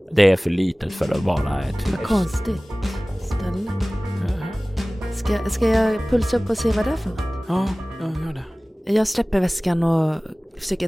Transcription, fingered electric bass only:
1.37 G1
1.62 G1
2.10 A#1
2.47 D2
2.71 A#1
2.96 G1
3.08 G1
3.21 F1
3.32 G1
3.69 G2
3.93 G1
4.06 G2
4.54 G1
4.77 A#1
5.01 A#1
5.26 C2
5.50 C2
5.99 D2
6.35 G2
6.59 D2
6.83 C2
6.95 A1
7.07 A#1
7.19 C2
7.56 C3
7.80 C2
7.91 C3
8.40 C2
8.63 D2
8.88 A#1

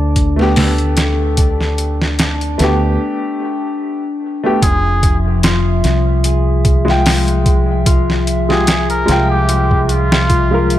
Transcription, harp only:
Already playing: D4 A4
0.57 A4
1.38 D4
2.20 D4
4.62 F4
5.44 F4
6.25 G#4
7.06 F4
7.86 F4
8.68 G#4
9.49 F4
10.29 F4

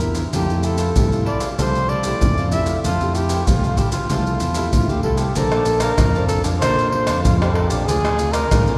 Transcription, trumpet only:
0.35 G4
0.65 A4
1.27 D5
1.52 D5
1.59 C5
1.89 D5
2.51 E5
2.84 F4
3.15 G4
3.47 F4
3.78 G4
3.92 F4
4.74 F4
4.90 G4
5.03 A4
5.18 G4
5.36 A4
5.80 A#4
6.28 A4
6.60 C5
6.90 C5
7.23 F4
7.40 G4
7.53 A4
7.68 G4
7.86 G#4
8.32 A#4

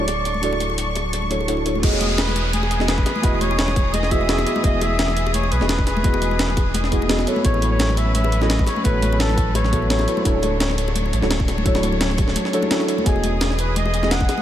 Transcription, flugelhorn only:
Already playing: D5
2.18 B4
2.53 G#4
2.89 B4
3.24 B4
3.41 C#5
3.94 D#5
4.11 E5
4.64 D#5
4.82 E5
5.34 C#5
5.52 B4
5.87 B4
7.45 C#5
7.72 C#5
7.97 E5
8.15 E5
8.42 D#5
8.67 C#5
8.85 B4
9.20 A4
9.55 C#5
9.90 C#5
13.06 G#4
13.59 B4
13.77 D#5
14.12 F#5

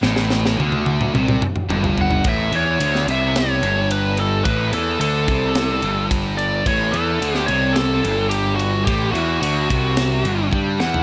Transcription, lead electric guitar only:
2.01 F#5
2.29 E5
2.55 C#5
3.11 E5
3.37 C#5
3.92 B4
4.20 A4
4.45 B4
4.74 A4
5.01 A4
6.38 D5
6.67 C#5
6.91 A4
7.37 G4
7.46 C#5
7.73 A4
8.29 G4
8.56 F#4
8.85 G4
9.12 F#4
9.41 F#4
10.80 F#5

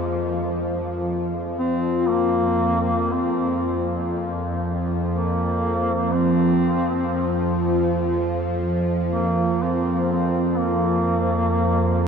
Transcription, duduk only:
1.59 C4
2.09 A#3
3.13 C4
5.14 A#3
6.14 C4
9.11 A#3
9.62 C4
10.12 C4
10.59 A#3

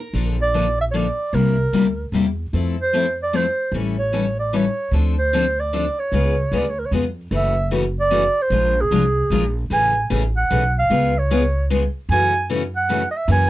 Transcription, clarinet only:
0.42 D5
0.81 E5
0.91 C#5
0.95 D5
1.34 A#4
2.81 C5
3.23 D5
3.36 C5
3.99 C#5
4.39 D5
4.56 C#5
5.19 C5
5.60 D5
5.99 C#5
6.58 D5
6.69 C#5
6.79 A#4
6.86 C#5
7.36 E5
8.00 D5
8.42 C5
8.81 G#4
9.73 G#5
10.37 F#5
10.79 F5
11.19 C#5
12.11 G#5
12.76 F#5
13.11 D#5
13.16 E5
13.32 G#5

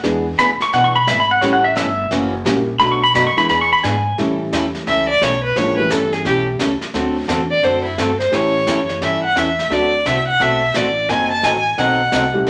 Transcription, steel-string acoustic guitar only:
0.03 E3 B3 D4 G#4
0.39 E3 B3 D4 G#4
0.73 E3 B3 D4 G#4
1.08 E3 B3 D4 G#4
1.42 E3 G3 C#4 E4 A4
1.75 E3 G3 C#4 E4 A4
2.11 C#3 E3 A#3 C#4 F#4
2.45 C#3 E3 A#3 C#4 F#4
2.80 B2 F#3 A3 D4 F#4
3.14 B2 F#3 A3 D4 F#4
3.49 E3 B3 D4 G#4
3.82 E3 B3 D4 G#4
4.19 E3 G3 C#4 E4 A4
4.53 E3 G3 C#4 E4 A4
4.86 E3 G3 C#4 E4 A4
5.21 E3 G3 C#4 E4 A4
5.55 E3 G3 C#4 E4 A4
5.90 E3 G3 C#4 E4 A4
6.25 E3 G3 C#4 E4 A4
6.59 E3 G3 C#4 E4 A4
6.94 D3 A3 C4 F#4 A4
7.28 D3 A3 C4 F#4 A4
7.63 D3 A3 C4 F#4 A4
7.98 D3 A3 C4 F#4 A4
8.32 E3 G3 C#4 E4 A4
8.67 E3 G3 C#4 E4 A4
9.01 E3 G3 C#4 E4 A4
9.35 E3 G3 C#4 E4 A4
9.70 D3 A3 C4 F#4 A4
10.05 D3 A3 C4 F#4 A4
10.40 D3 A3 C4 F#4 A4
10.75 D3 A3 C4 F#4 A4
11.09 D#3 F#3 C4 D#4 A4
11.44 D#3 F#3 C4 D#4 A4
11.79 D#3 F#3 C4 D#4 A4
12.12 D#3 F#3 C4 D#4 A4

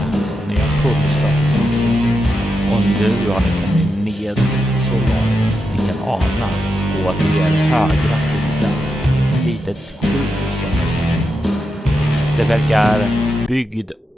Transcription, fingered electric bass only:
Already playing: D1
0.57 D1
1.55 A#1
2.25 G1
3.39 F1
3.66 muted fingered electric bass stroke
4.38 C2
5.07 A1
5.52 G1
6.21 G1
7.21 D#2
7.90 D1
9.04 C2
9.33 muted fingered electric bass stroke
10.02 G1
10.73 E1
11.16 D1
11.87 D1
12.85 A#1

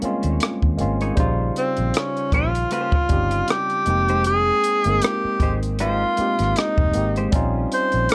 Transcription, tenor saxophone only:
1.58 C4
1.96 C#4
2.34 F4
2.73 F4
3.50 G4
4.26 G#4
5.03 G4
5.81 F4
6.58 D#4
7.74 C5

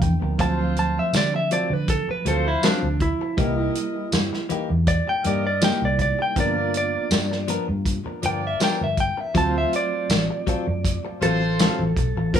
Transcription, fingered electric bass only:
0.02 E2
0.21 D2
0.39 D2
1.13 D3
1.70 D3
2.07 muted fingered electric bass stroke
2.25 D2
2.83 D2
3.38 C2
4.13 G2
4.50 muted fingered electric bass stroke
4.70 E2
5.25 G2
5.82 C2
6.36 G1
7.11 G2
7.69 G2
8.06 muted fingered electric bass stroke
8.23 G1
8.81 G1
9.35 D2
10.10 A1
10.48 muted fingered electric bass stroke
10.67 F#2
11.22 A1
11.79 A1
11.97 B1
12.17 A1
12.34 G1

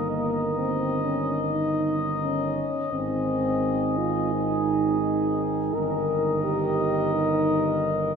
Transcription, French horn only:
0.11 A#3
0.58 C4
1.04 C#4
1.52 D#4
2.23 C#4
2.92 C4
3.97 F4
4.32 D#4
5.01 D#4
5.74 A#4
6.44 G4
7.15 D#4

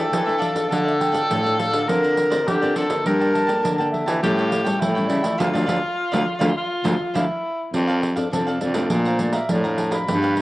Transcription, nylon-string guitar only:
Already playing: D4 E4 A4
0.12 E3
0.27 D4 E4 A4
0.55 D4 F4 A4
0.71 D3
1.13 D4 F4 A4
1.30 A2
1.45 D4 F4 A4
1.89 D3 C4 F4 A#4
2.31 C4 F4 A#4
2.47 D3
2.62 C4 F4 A#4
2.89 A#3 D4
3.06 G3
3.48 A#3 D4 A4
3.64 D3
3.79 A#3 D4 A4
4.23 A2 G3 C#4 E4
4.65 G3 C#4 E4
4.81 E3
4.97 G3 C#4 E4
5.24 F3 A3 E4
5.40 F3 A3 D4
5.54 F3 A3 D4
5.68 F3 A3 D4
6.13 F3 A3 D4
6.41 F3 A3 D4
6.86 F3 A3 D4
7.15 F3 A3 D4
7.74 F3
8.16 C4 D4 A4
8.32 C3 C4 D4 A4
8.61 C4 D4 A4
8.75 F3 A3 D4
8.91 A#2
9.19 F3 A3 D4
9.49 F2 F3 A3 D4
9.64 F3 A3 D4
10.07 G2 F3 B3 D4

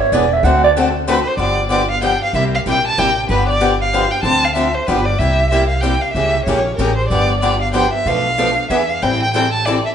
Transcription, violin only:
1.09 B4
1.23 B4
1.27 C5
1.39 D5
1.71 D5
1.91 F5
2.04 G5
2.24 F5
2.35 E5
2.55 F5
2.68 G5
2.87 A5
2.99 G5
3.30 B4
3.49 D5
3.81 F5
4.11 G5
4.24 A5
4.44 F5
4.56 E5
4.74 C5
4.87 B4
5.06 D5
5.19 E5
5.50 E5
5.69 F5
5.81 G5
6.02 F5
6.14 E5
6.45 C#5
6.77 A#4
6.97 C5
7.08 D5
7.40 D5
7.62 F5
7.74 G5
7.93 E5
8.07 F5
8.71 E5
8.89 F5
9.02 G5
9.22 G5
9.34 G5
9.53 A5
9.66 D5
9.86 E5

